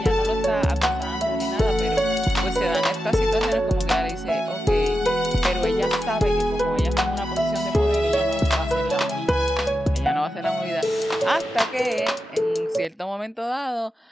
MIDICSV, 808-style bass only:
0, 0, Header, 1, 2, 480
1, 0, Start_track
1, 0, Key_signature, 3, "minor"
1, 0, Tempo, 384615
1, 70, Time_signature, 4, 2, 24, 8
1, 16034, End_track
2, 0, Start_track
2, 0, Title_t, "808-style bass"
2, 0, Program_c, 0, 38
2, 70, Note_on_c, 0, 30, 109
2, 761, Note_off_c, 0, 30, 0
2, 790, Note_on_c, 0, 37, 108
2, 1942, Note_off_c, 0, 37, 0
2, 1990, Note_on_c, 0, 30, 110
2, 2796, Note_off_c, 0, 30, 0
2, 2829, Note_on_c, 0, 30, 110
2, 3069, Note_on_c, 0, 28, 101
2, 3088, Note_off_c, 0, 30, 0
2, 3412, Note_off_c, 0, 28, 0
2, 3909, Note_on_c, 0, 30, 110
2, 4601, Note_off_c, 0, 30, 0
2, 4629, Note_on_c, 0, 30, 109
2, 5350, Note_off_c, 0, 30, 0
2, 5830, Note_on_c, 0, 28, 104
2, 6430, Note_on_c, 0, 27, 99
2, 6448, Note_off_c, 0, 28, 0
2, 6550, Note_on_c, 0, 28, 106
2, 6568, Note_off_c, 0, 27, 0
2, 6664, Note_off_c, 0, 28, 0
2, 6670, Note_on_c, 0, 28, 103
2, 7707, Note_off_c, 0, 28, 0
2, 7750, Note_on_c, 0, 28, 111
2, 8441, Note_off_c, 0, 28, 0
2, 8470, Note_on_c, 0, 35, 109
2, 9622, Note_off_c, 0, 35, 0
2, 9670, Note_on_c, 0, 37, 110
2, 10476, Note_off_c, 0, 37, 0
2, 10510, Note_on_c, 0, 37, 111
2, 10750, Note_on_c, 0, 35, 104
2, 10769, Note_off_c, 0, 37, 0
2, 11092, Note_off_c, 0, 35, 0
2, 11590, Note_on_c, 0, 37, 112
2, 12281, Note_off_c, 0, 37, 0
2, 12310, Note_on_c, 0, 37, 109
2, 12550, Note_off_c, 0, 37, 0
2, 16034, End_track
0, 0, End_of_file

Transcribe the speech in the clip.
ya no lo está acosando ni nada, pero pues se dan estas situaciones como que ella le dice, ok, pero ella sabe que como ella está en una posición de poder, ella no va a hacer la movida. Ella no va a hacer la movida. Hasta que en cierto momento dado,